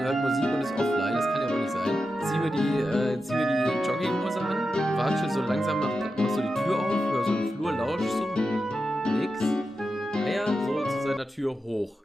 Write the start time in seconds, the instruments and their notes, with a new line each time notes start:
0.08 steel-string acoustic guitar C#3, clarinet C#4, accordion F5
0.42 steel-string acoustic guitar B3 C#4 F4 G#4, clarinet B3, accordion D#5
0.62 clarinet A3, accordion C#5
0.77 steel-string acoustic guitar B3 C#4 F4 G#4, clarinet C#4, accordion F5
1.13 steel-string acoustic guitar D#3, clarinet A#3, accordion D#5
1.48 steel-string acoustic guitar A#3 C#4 D#4 G4, clarinet A#3, accordion C#5
1.85 clarinet G3, steel-string acoustic guitar A#3 C#4 D#4 G4, accordion A#4
2.20 steel-string acoustic guitar G#2, clarinet D#3, accordion G#4
2.50 clarinet F#3, accordion A4
2.56 clarinet D#3, steel-string acoustic guitar G#3 C4 D#4 G#4, accordion G#4
2.92 steel-string acoustic guitar G#3 C4 D#4 G#4
3.29 steel-string acoustic guitar B2, clarinet B3, accordion D#5
3.65 clarinet F#3, steel-string acoustic guitar B3 C#4 D#4 F#4, accordion C#5
4.03 clarinet F#3, steel-string acoustic guitar B3 C#4 D#4 F#4, accordion B4
4.21 clarinet G#3, accordion B4
4.40 steel-string acoustic guitar D#3, clarinet G3
4.44 accordion A#4
4.73 clarinet D#3, steel-string acoustic guitar G3 A#3 D#4 G4
4.78 accordion G4
5.09 steel-string acoustic guitar G3 A#3 D#4 G4
5.30 clarinet G3, accordion A#4
5.47 steel-string acoustic guitar G#2, clarinet G#3, accordion C5
5.82 steel-string acoustic guitar G#3 C4 D#4 F#4
5.99 clarinet A3, accordion C#5
6.17 steel-string acoustic guitar G#3 C4 D#4 F#4, clarinet G#3, accordion C5
6.36 clarinet C4, accordion D#5
6.55 steel-string acoustic guitar C#3, clarinet G#3, accordion C#5
6.90 steel-string acoustic guitar G#3 B3 C#4 E4
7.26 steel-string acoustic guitar G#3 B3 C#4 E4
7.63 steel-string acoustic guitar F#2, accordion A4
7.84 accordion B4
7.98 steel-string acoustic guitar A3 C#4 E4 F#4, accordion C#5
8.36 steel-string acoustic guitar A3 C#4 E4 F#4, accordion B4
8.71 steel-string acoustic guitar D3, accordion A4
9.05 steel-string acoustic guitar A3 C#4 D4 F#4
9.40 steel-string acoustic guitar A3 C#4 D4 F#4
9.78 steel-string acoustic guitar G#2, accordion G#4
10.13 steel-string acoustic guitar G#3 C4 D#4 F#4, accordion C5
10.46 steel-string acoustic guitar G#3 C4 D#4 F#4, accordion A#4
10.67 accordion C5
10.76 accordion D5
10.83 steel-string acoustic guitar C#3, accordion C#5